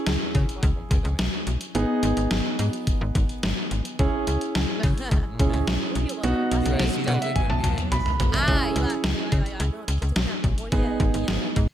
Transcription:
0.00 1.71 C#4 medium
0.00 1.71 E4 medium
0.00 1.71 G#4 medium
0.07 0.17 C#2 loud
0.07 snare loud
0.07 closed hi-hat medium
0.35 0.45 C#3 loud
0.35 kick medium
0.35 closed hi-hat medium
0.49 closed hi-hat soft
0.63 0.73 C#2 loud
0.63 kick medium
0.63 closed hi-hat medium
0.91 1.01 C#2 medium
0.91 kick medium
0.91 closed hi-hat medium
1.05 1.15 C#2 medium
1.05 closed hi-hat soft
1.19 1.29 B1 medium
1.19 snare loud
1.19 closed hi-hat medium
1.47 1.57 B1 medium
1.47 closed hi-hat medium
1.61 closed hi-hat medium
1.75 1.85 G#1 loud
1.75 3.95 B3 medium
1.75 3.95 D#4 medium
1.75 3.95 G#4 medium
1.75 closed hi-hat medium
2.03 2.13 G#1 loud
2.03 closed hi-hat medium
2.17 2.27 G#1 medium
2.17 closed hi-hat medium
2.31 2.41 G#1 loud
2.31 snare loud
2.31 closed hi-hat medium
2.59 2.69 G#2 loud
2.59 closed hi-hat medium
2.73 closed hi-hat soft
2.87 kick medium
2.87 closed hi-hat medium
3.01 3.11 G#1 loud
3.15 3.25 G#1 loud
3.15 kick medium
3.15 closed hi-hat medium
3.29 closed hi-hat soft
3.43 3.53 G#1 loud
3.43 snare loud
3.43 closed hi-hat medium
3.71 3.81 G#1 medium
3.71 closed hi-hat medium
3.85 closed hi-hat medium
3.99 4.09 C#2 loud
3.99 5.37 C#4 medium
3.99 5.37 E4 medium
3.99 5.37 G#4 medium
3.99 kick loud
3.99 closed hi-hat medium
4.27 4.37 C#2 loud
4.27 closed hi-hat medium
4.41 closed hi-hat medium
4.55 4.65 C#2 loud
4.55 snare loud
4.55 closed hi-hat medium
4.83 4.94 C#3 loud
4.83 kick medium
4.83 closed hi-hat medium
4.98 closed hi-hat soft
5.11 5.22 C#2 loud
5.11 kick medium
5.11 closed hi-hat medium
5.39 5.50 C#2 medium
5.39 6.23 C#4 medium
5.39 6.23 E4 medium
5.39 6.23 G#4 medium
5.39 kick medium
5.39 closed hi-hat medium
5.53 5.64 C#2 medium
5.53 closed hi-hat soft
5.67 5.78 B1 loud
5.67 snare loud
5.67 closed hi-hat medium
5.95 6.06 B1 medium
5.95 closed hi-hat medium
6.09 closed hi-hat medium
6.23 6.34 B1 loud
6.23 8.44 B3 medium
6.23 8.44 D#4 medium
6.23 8.44 F#4 medium
6.23 closed hi-hat medium
6.51 6.62 B1 loud
6.51 closed hi-hat medium
6.65 6.76 B1 loud
6.65 closed hi-hat medium
6.79 6.90 B1 loud
6.79 snare loud
6.79 closed hi-hat medium
7.08 7.18 B2 loud
7.08 7.21 F#5 medium
7.08 closed hi-hat medium
7.22 7.35 E5 medium
7.22 closed hi-hat soft
7.36 7.49 G#5 medium
7.36 kick medium
7.36 closed hi-hat medium
7.36 high tom medium
7.50 7.60 B1 loud
7.50 7.89 A5 medium
7.50 high tom soft
7.64 7.74 B1 medium
7.64 closed hi-hat medium
7.64 mid tom medium
7.78 closed hi-hat soft
7.78 mid tom medium
7.92 8.02 B1 loud
7.92 8.44 B5 medium
7.92 closed hi-hat medium
7.92 mid tom medium
8.06 mid tom medium
8.20 8.30 B1 loud
8.20 closed hi-hat medium
8.20 floor tom medium
8.34 closed hi-hat medium
8.34 floor tom medium
8.48 8.58 C#2 loud
8.48 10.68 C#4 medium
8.48 10.68 E4 medium
8.48 10.68 G#4 medium
8.48 kick loud
8.48 closed hi-hat medium
8.76 8.86 C#2 loud
8.76 closed hi-hat medium
8.90 closed hi-hat medium
9.04 9.14 C#2 loud
9.04 snare loud
9.04 closed hi-hat medium
9.32 9.42 C#3 loud
9.32 kick medium
9.32 closed hi-hat medium
9.46 closed hi-hat soft
9.60 9.70 C#2 loud
9.60 closed hi-hat medium
9.88 9.98 C#2 medium
9.88 closed hi-hat medium
10.02 10.12 C#2 medium
10.02 closed hi-hat soft
10.16 10.26 B1 medium
10.16 snare loud
10.16 closed hi-hat medium
10.44 10.54 B1 medium
10.44 kick medium
10.44 closed hi-hat medium
10.58 closed hi-hat medium
10.72 10.82 G#1 loud
10.72 11.68 B3 medium
10.72 11.68 D#4 medium
10.72 11.68 G#4 medium
10.72 kick loud
10.72 closed hi-hat medium
11.00 11.10 G#1 loud
11.00 kick medium
11.00 closed hi-hat medium
11.14 11.24 G#1 medium
11.14 closed hi-hat medium
11.28 11.38 G#1 loud
11.28 snare loud
11.28 closed hi-hat medium
11.56 11.67 G#2 loud
11.56 kick medium
11.56 closed hi-hat medium

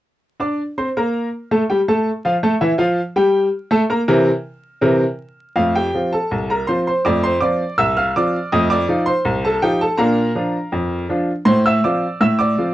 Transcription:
0.40 0.60 D4 medium
0.40 0.61 D5 medium
0.40 0.61 D6 medium
0.78 0.88 C4 medium
0.78 0.88 C5 medium
0.78 0.88 C6 medium
0.97 1.27 A#3 medium
0.97 1.27 A#4 medium
0.97 1.27 A#5 medium
1.51 1.61 A3 medium
1.51 1.62 A4 medium
1.51 1.61 A5 medium
1.70 1.80 G3 medium
1.70 1.80 G4 medium
1.70 1.80 G5 medium
1.88 2.08 A3 medium
1.88 2.09 A4 medium
1.88 2.09 A5 medium
2.25 2.35 F3 medium
2.25 2.35 F4 medium
2.25 2.35 F5 medium
2.43 2.53 A3 medium
2.43 2.53 A4 medium
2.43 2.53 A5 medium
2.61 2.71 E3 medium
2.61 2.71 E4 medium
2.61 2.71 E5 medium
2.78 2.99 F3 medium
2.78 2.99 F4 medium
2.78 2.99 F5 medium
3.16 3.47 G3 medium
3.16 3.47 G4 medium
3.16 3.47 G5 medium
3.71 3.81 A3 medium
3.71 3.82 A4 medium
3.71 3.82 A5 medium
3.90 4.00 A#3 medium
3.90 4.00 A#4 medium
3.90 4.00 A#5 medium
4.08 4.29 C3 loud
4.08 4.29 E3 medium
4.08 4.29 C4 medium
4.08 4.29 A#4 medium
4.81 5.03 C3 medium
4.81 5.03 E3 medium
4.81 5.02 C4 medium
4.81 5.03 A#4 medium
5.56 5.88 F2 medium
5.56 5.78 A3 soft
5.56 5.74 F4 medium
5.56 5.75 F5 medium
5.76 6.10 G4 medium
5.76 6.11 G5 medium
5.94 6.15 F3 soft
5.94 6.15 C4 soft
5.94 6.15 F4 soft
6.13 6.48 A4 medium
6.13 6.48 A5 medium
6.31 6.63 C2 medium
6.50 6.68 A#4 medium
6.50 6.68 A#5 medium
6.67 6.89 F3 medium
6.67 6.89 C4 soft
6.67 6.89 F4 soft
6.67 6.86 C5 medium
6.67 6.86 C6 medium
6.87 7.05 C5 medium
6.87 7.05 C6 medium
7.05 7.37 F2 medium
7.05 7.27 A3 soft
7.05 7.23 D5 medium
7.05 7.23 D6 medium
7.24 7.42 C5 medium
7.24 7.42 C6 medium
7.41 7.62 F3 soft
7.41 7.62 C4 soft
7.41 7.62 F4 soft
7.41 7.76 D5 medium
7.41 7.76 D6 medium
7.78 8.10 C2 medium
7.78 7.96 E5 medium
7.78 7.97 E6 loud
7.97 8.15 F5 medium
7.97 8.16 F6 medium
8.16 8.36 F3 medium
8.16 8.37 C4 soft
8.16 8.37 F4 medium
8.16 8.51 D5 medium
8.16 8.51 D6 medium
8.52 8.84 F2 medium
8.52 8.74 A3 medium
8.52 8.70 D#5 medium
8.52 8.71 D#6 medium
8.70 9.05 D5 medium
8.70 9.00 D6 loud
8.89 9.09 F3 medium
8.89 9.09 D#4 medium
8.89 9.10 F4 medium
9.06 9.42 C5 medium
9.06 9.36 C6 medium
9.25 9.57 C2 medium
9.45 9.62 A4 medium
9.45 9.63 A5 medium
9.62 9.83 F3 medium
9.62 9.83 D#4 medium
9.62 9.83 F4 medium
9.62 9.80 G4 medium
9.62 9.81 G5 medium
9.81 9.99 A4 medium
9.81 10.00 A5 medium
9.97 10.30 A#2 medium
9.97 10.20 D4 medium
9.97 11.06 A#4 medium
9.97 11.06 F5 medium
9.97 11.05 A#5 medium
10.35 10.56 F3 medium
10.35 10.56 D4 soft
10.35 10.57 F4 medium
10.72 11.04 F2 medium
11.09 11.30 F3 medium
11.09 11.30 D4 medium
11.09 11.31 F4 medium
11.45 11.77 A2 medium
11.45 11.64 C5 medium
11.45 11.65 C6 medium
11.66 11.83 E5 medium
11.66 11.84 E6 medium
11.84 12.05 F3 medium
11.84 12.05 C4 soft
11.84 12.05 F4 medium
11.84 12.19 D5 medium
11.84 12.19 D6 medium
12.21 12.52 A2 medium
12.21 12.38 E5 medium
12.21 12.39 E6 medium
12.39 12.73 D5 medium
12.39 12.73 D6 medium
12.58 12.73 F3 soft
12.58 12.73 C4 soft
12.58 12.73 F4 medium

